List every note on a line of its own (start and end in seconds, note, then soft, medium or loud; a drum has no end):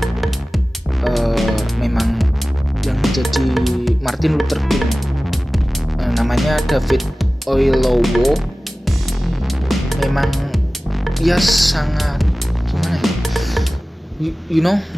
0.00 0.22 A#1 loud
0.00 cross-stick medium
0.00 closed hi-hat soft
0.23 0.42 C#2 loud
0.23 kick medium
0.23 cross-stick medium
0.33 open hi-hat medium
0.54 kick loud
0.75 closed hi-hat medium
0.86 1.05 C2 loud
1.07 1.47 F1 loud
1.07 cross-stick medium
1.17 open hi-hat medium
1.37 snare loud
1.48 2.09 A#1 loud
1.48 cross-stick medium
1.58 closed hi-hat medium
1.69 closed hi-hat soft
2.00 kick medium
2.00 open hi-hat medium
2.11 2.19 A#1 loud
2.21 2.30 C#2 loud
2.21 kick loud
2.32 2.72 C#2 loud
2.42 closed hi-hat medium
2.73 3.13 G#1 medium
2.83 open hi-hat medium
3.04 snare loud
3.15 3.55 C#2 loud
3.25 cross-stick medium
3.25 closed hi-hat medium
3.36 cross-stick medium
3.36 closed hi-hat soft
3.57 3.76 F2 loud
3.57 kick medium
3.57 cross-stick medium
3.67 open hi-hat medium
3.87 kick loud
4.08 closed hi-hat medium
4.19 4.38 D#2 loud
4.40 4.80 C#2 loud
4.40 cross-stick medium
4.50 open hi-hat medium
4.71 snare loud
4.82 5.21 C#2 loud
4.82 cross-stick medium
4.92 closed hi-hat medium
5.02 closed hi-hat soft
5.23 5.42 F2 loud
5.33 kick medium
5.33 open hi-hat medium
5.44 5.52 C#2 loud
5.54 5.63 D#1 loud
5.54 kick loud
5.65 6.05 D#1 loud
5.75 closed hi-hat medium
6.07 6.47 A#1 loud
6.17 open hi-hat medium
6.37 snare loud
6.48 6.88 D#1 loud
6.58 cross-stick medium
6.58 closed hi-hat medium
6.69 cross-stick medium
6.69 closed hi-hat soft
6.90 7.09 G1 loud
6.90 kick medium
6.90 cross-stick medium
7.00 open hi-hat loud
7.21 kick loud
7.42 closed hi-hat medium
7.52 7.72 F1 loud
7.73 8.13 D#1 loud
7.73 cross-stick medium
7.83 open hi-hat medium
8.04 snare loud
8.15 8.46 D#1 loud
8.15 cross-stick medium
8.25 closed hi-hat medium
8.36 closed hi-hat soft
8.67 open hi-hat loud
8.87 8.97 F1 loud
8.87 kick loud
8.87 crash medium
8.98 9.38 F1 loud
9.08 closed hi-hat medium
9.40 9.80 C2 loud
9.50 open hi-hat medium
9.71 snare loud
9.81 10.21 F1 medium
9.92 cross-stick medium
9.92 closed hi-hat medium
10.02 cross-stick medium
10.02 closed hi-hat soft
10.23 10.42 G#1 loud
10.23 kick medium
10.23 cross-stick medium
10.33 open hi-hat loud
10.54 kick loud
10.75 closed hi-hat medium
10.86 11.05 G1 loud
11.07 11.47 F1 medium
11.07 cross-stick medium
11.16 open hi-hat medium
11.37 snare loud
11.48 11.88 F1 medium
11.48 cross-stick medium
11.58 closed hi-hat medium
11.69 closed hi-hat soft
11.90 12.09 G#1 loud
12.00 kick medium
12.00 open hi-hat loud
12.11 12.19 F1 loud
12.21 12.30 A#1 loud
12.21 kick loud
12.31 12.71 A#1 loud
12.42 closed hi-hat medium
12.73 13.13 F2 loud
12.83 open hi-hat medium
13.04 snare loud
13.15 13.55 A#1 loud
13.25 cross-stick medium
13.25 closed hi-hat medium
13.36 cross-stick medium
13.36 closed hi-hat soft
13.57 13.76 C#2 medium
13.57 kick medium
13.57 cross-stick medium
13.67 open hi-hat medium